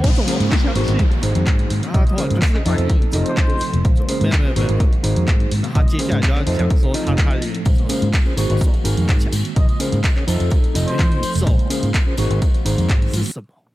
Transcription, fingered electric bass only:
X:1
M:4/4
L:1/16
Q:1/4=126
K:Bbm
V:1 name="Fingered electric bass" clef=bass
B,,, z2 A,, z2 A,,, A,,, z2 A,,, F,, A,, z A,, z | B,,, z2 A,, z2 F,, F,, z2 F,,, z4 F,,, | B,,, z2 A,, z2 A,,, A,,, z2 A,,, F,, A,, z A,, z | B,,, z2 A,, z2 F,, F,, z3 F,,, z4 |
B,,, z2 A,, z2 A,,, A,,, z2 A,,, F,, A,, z A,, z | B,,, z2 A,, z2 F,, F,, z2 F,,, z4 F,,, | B,,, z2 A,, z2 A,,, A,,, z2 A,,, F,, z2 A,, z |]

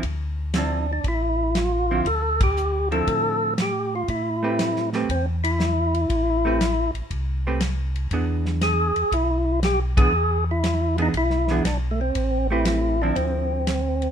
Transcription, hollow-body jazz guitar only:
X:1
M:4/4
L:1/8
Q:"Swing" 1/4=119
K:Am
V:1 name="Hollow-body jazz guitar"
z2 [D,F,CE] z4 [D,F,CE] | z3 [D,F,CE]3 z2 | z [A,CGB]2 [A,CGB] z4 | z [A,CGB] z3 [A,CGB] z2 |
[E,B,D^G]3 z4 [E,B,DG] | z3 [E,B,D^G] z [E,B,DG] z2 | z [A,CGB]2 [D,F,CE]3 z2 |]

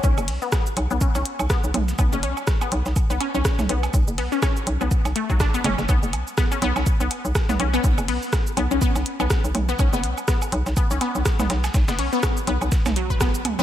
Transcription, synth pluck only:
X:1
M:4/4
L:1/16
Q:"Swing 16ths" 1/4=123
K:F#phr
V:1 name="Synth pluck"
C z2 B, z3 B, C C z2 B, z3 | B, C C z2 B, z3 B, C C z2 B, z | z2 B, C C z2 B, z2 A, F, D B, C z | B, z3 B, C B, z2 B, z3 B, C B, |
z2 B, z3 B, C B, z2 B, z3 B, | C B, z2 B, z3 B, C B, z2 B, z2 | z B, C B, z2 B, z3 F, B B, z2 B, |]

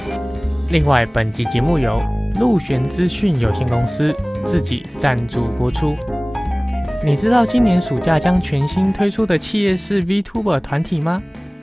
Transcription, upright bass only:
X:1
M:3/4
L:1/8
Q:"Swing" 1/4=159
K:Fm
V:1 name="Upright bass" clef=bass
C,,2 D,,2 E,, z | F,,2 F,,,2 A,,,2 | B,,,2 C,,2 D,, z | F,,2 A,, z G,,2 |
F,, z D,,2 C,,2 | B,,,2 A,,,2 C,,2 | F,,, z A,,,2 B,,, z | (3C,, A,,, F,,, E,,2 F,, z |]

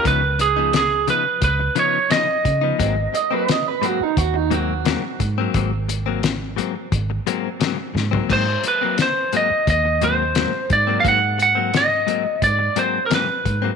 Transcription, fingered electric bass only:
X:1
M:4/4
L:1/8
Q:1/4=87
K:Abmix
V:1 name="Fingered electric bass" clef=bass
D,,4 D,, z2 D, | A,,, z3 E,,3 A,, | A,,,4 A,,, z2 A,, | A,, z3 E,,3 A,, |
A,,4 A,, z2 A,, |]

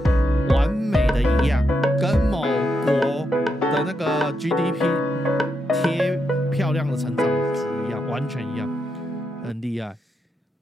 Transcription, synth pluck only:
X:1
M:4/4
L:1/16
Q:1/4=101
K:E
V:1 name="Synth pluck"
z3 c z2 d z4 z c3 z | z3 c z2 B z6 z B z | z3 c z2 d z c z B z4 z | B12 z4 |]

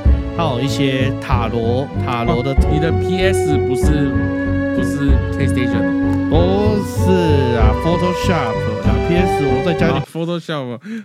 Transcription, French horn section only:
X:1
M:4/4
L:1/8
Q:1/4=96
K:F#phr
V:1 name="French horn section"
C4 B,2 ^E2 | F4 C4 | C4 B,2 A2 | B4 G4 |]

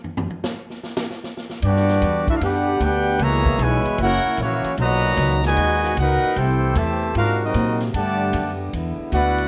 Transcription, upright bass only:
X:1
M:4/4
L:1/8
Q:"Swing" 1/4=152
K:Bphr
V:1 name="Upright bass" clef=bass
z8 | G,,2 E,,2 F,,2 D,,2 | ^C,,2 B,,, z F,,, z ^A,,, z | B,,,2 ^C,,2 ^D,,2 C,, z |
C,,2 E,,2 _A,,2 _B,,2 | G,,2 F,,2 E,, z D,,2 |]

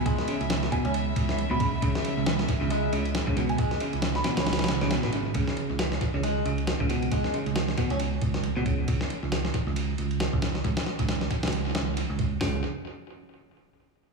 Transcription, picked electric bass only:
X:1
M:4/4
L:1/16
Q:"Swing 16ths" 1/4=136
K:C#m
V:1 name="Picked electric bass" clef=bass
C,, z2 C,,2 z2 C,,2 z C,,2 z C,,2 z | C,, z2 C,,2 z2 C,,2 z C,,2 z C,,2 z | C,, z2 C,,2 z2 C,,2 z C,,2 z G,,,2 z | C,, z2 C,,2 z2 C,,2 z C,,2 z C,,2 z |
C,, z2 C,,2 z2 C,,2 z C,,2 z C,,2 z | C,, z2 C,,2 z2 C,,2 z C,,2 z C,,2 z | C,, z2 C,,2 z2 C,,2 z C,,2 z C,,2 z | C,,2 z12 z2 |]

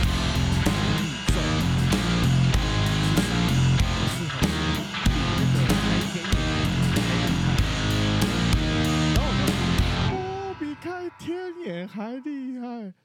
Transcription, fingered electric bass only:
X:1
M:4/4
L:1/8
Q:1/4=95
K:Fm
V:1 name="Fingered electric bass" clef=bass
F,,, F,,, A,,, z E,, F,,, B,,, F,,, | A,,,2 B,,, F,,, F,,, z E,, z | F,,, F,,, A,,, z E,, F,,, B,,, F,,, | A,,,2 B,,, E,,2 z F,,, F,,, |
z8 |]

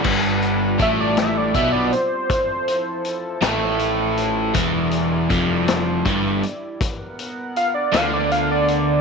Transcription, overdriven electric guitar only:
X:1
M:6/8
L:1/8
Q:3/8=53
K:Gmix
V:1 name="Overdriven electric guitar" clef=bass
[G,,G,]2 [A,,A,]2 [B,,B,] z | z3 [A,,A,]3 | [E,,E,]2 [F,,F,]2 [G,,G,] z | z3 [D,D]3 |]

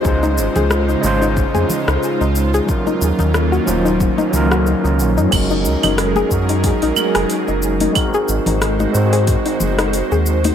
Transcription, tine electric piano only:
X:1
M:4/4
L:1/8
Q:"Swing 16ths" 1/4=91
K:Gblyd
V:1 name="Tine electric piano"
[A,DEFc]3 [A,DEFc]4- [A,DEFc] | [G,DEFB]3 [G,DEFc]2 [G,DEFB]3 | [A,DEGB]3 [A,DEGB]4- [A,DEGB] | [A,CEGB]3 [A,CEGc]4- [A,CEGc] |]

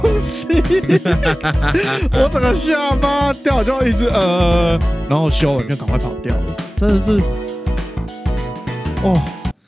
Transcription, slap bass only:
X:1
M:4/4
L:1/16
Q:"Swing 16ths" 1/4=101
K:C#m
V:1 name="Slap bass" clef=bass
C,,2 z3 C, z C,, z2 G,,,2 z2 C,, B,,, | C,, z2 C,, z B,,, z C,, z B,,, z B,,, z C,, A,,, G,,, | A,,,2 z3 A,, z C,, z2 E,,2 z2 F,, A,,, | B,,, z2 B,,, z A,,, z B,,, B,, z B,, D,, B,,, C,, z B,,, |]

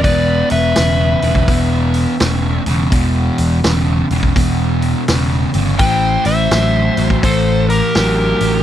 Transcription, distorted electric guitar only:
X:1
M:4/4
L:1/8
Q:"Swing" 1/4=84
K:Em
V:1 name="Distorted electric guitar" clef=bass
[E,,B,,]2 [E,,^C,] [E,,C,] [E,,B,,]2 [E,,C,] [E,,C,] | [E,,B,,]2 [E,,^C,] [E,,C,] [E,,B,,]2 [E,,C,] [E,,C,] | [A,,E,]2 [A,,F,] [A,,F,] [A,,E,]2 [A,,F,] [A,,F,] |]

